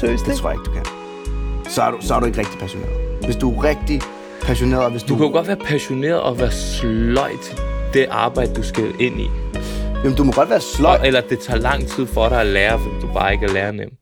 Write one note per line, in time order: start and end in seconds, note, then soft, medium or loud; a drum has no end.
0.05 0.56 F#1 loud
0.05 1.07 F#3 medium
0.05 1.07 C#4 medium
0.05 1.08 E4 medium
0.05 1.08 G#4 medium
0.05 0.89 B4 loud
0.05 1.11 A#5 medium
0.05 kick loud
0.05 closed hi-hat medium
0.09 0.14 A#4 medium
0.16 1.12 B4 medium
0.32 1.33 C#6 medium
0.56 1.55 D#6 medium
0.66 kick loud
0.86 1.65 G#4 loud
0.86 clap loud
0.86 closed hi-hat medium
1.25 1.58 G#1 medium
1.25 closed hi-hat medium
1.65 2.40 F#4 medium
1.65 closed hi-hat medium
2.02 2.37 F#1 medium
2.02 2.79 F#3 medium
2.02 2.79 C#4 medium
2.02 2.80 E4 medium
2.02 2.80 G#4 medium
2.02 closed hi-hat medium
2.07 2.12 A#4 medium
2.13 2.84 B4 medium
2.13 closed hi-hat medium
2.24 cross-stick medium
2.24 closed hi-hat medium
2.34 closed hi-hat medium
2.43 3.23 B4 medium
2.43 clap loud
2.43 closed hi-hat medium
2.83 3.16 G1 medium
2.83 kick loud
3.21 3.71 G#1 loud
3.21 4.22 G#3 medium
3.21 4.23 D#4 medium
3.21 4.24 F#4 medium
3.21 4.24 A#4 medium
3.21 3.63 D#5 loud
3.21 kick loud
3.21 closed hi-hat medium
3.25 4.25 B4 medium
3.62 4.41 C#5 loud
3.62 4.66 G#5 medium
3.81 kick loud
4.01 clap loud
4.01 closed hi-hat medium
4.41 4.74 A#1 loud
4.41 4.81 B4 medium
4.41 closed hi-hat medium
4.81 5.35 D#5 loud
5.18 5.95 G#3 medium
5.18 5.95 D#4 medium
5.18 5.96 F#4 medium
5.18 5.96 G#4 medium
5.22 5.97 B4 medium
5.35 5.56 C#5 loud
5.60 6.35 B4 medium
6.36 6.87 F#1 loud
6.36 7.38 F#3 medium
6.36 7.39 C#4 medium
6.36 7.39 E4 medium
6.36 7.40 G#4 medium
6.36 7.42 C#5 medium
6.36 6.79 D#5 loud
6.36 kick medium
6.36 closed hi-hat medium
6.41 7.41 B4 medium
6.79 6.90 C#5 loud
6.97 kick medium
7.17 7.50 B4 medium
7.17 clap loud
7.17 closed hi-hat medium
7.50 7.57 D#5 medium
7.57 7.89 G#1 loud
7.57 8.71 C#5 loud
7.57 closed hi-hat medium
7.96 closed hi-hat medium
8.34 8.69 F#1 medium
8.34 9.11 F#3 medium
8.34 9.11 C#4 medium
8.34 9.12 E4 medium
8.34 9.12 G#4 medium
8.34 closed hi-hat medium
8.38 9.13 B4 medium
8.45 closed hi-hat medium
8.55 cross-stick medium
8.55 closed hi-hat soft
8.65 closed hi-hat medium
8.75 9.51 B4 medium
8.75 clap loud
8.75 closed hi-hat medium
9.14 9.47 G1 medium
9.14 kick medium
9.52 10.03 G#1 loud
9.52 10.54 G#3 medium
9.52 10.55 D#4 medium
9.52 10.55 F#4 medium
9.52 10.56 A#4 medium
9.52 9.95 D#5 loud
9.52 kick loud
9.52 closed hi-hat medium
9.57 10.56 B4 medium
9.95 10.34 C#5 medium
10.13 kick medium
10.33 10.73 B4 medium
10.33 clap loud
10.33 closed hi-hat medium
10.73 11.05 A#1 loud
10.73 12.20 B4 loud
10.73 closed hi-hat medium
11.12 closed hi-hat medium
11.50 11.84 B1 medium
11.50 12.26 G#3 medium
11.50 12.27 D#4 medium
11.50 12.27 F#4 medium
11.50 12.28 B4 medium
11.50 kick loud
11.50 closed hi-hat medium
11.54 12.28 C#5 medium
11.61 closed hi-hat medium
11.71 cross-stick medium
11.71 closed hi-hat medium
11.81 closed hi-hat medium
11.90 clap loud
11.90 closed hi-hat medium
12.11 12.32 A#1 loud
12.25 12.31 D#5 medium
12.30 12.63 F1 medium
12.30 12.71 C#5 medium
12.30 kick medium
12.68 13.19 F#1 loud
12.68 13.70 F#3 medium
12.68 13.70 C#4 medium
12.68 13.70 E4 medium
12.68 13.70 G#4 medium
12.68 13.52 B4 loud
12.68 kick loud
12.68 closed hi-hat medium
12.72 13.70 B4 medium
13.09 13.70 F#5 medium
13.29 kick loud
13.34 13.70 A#5 medium
13.49 13.70 G#4 medium
13.49 clap loud
13.49 closed hi-hat medium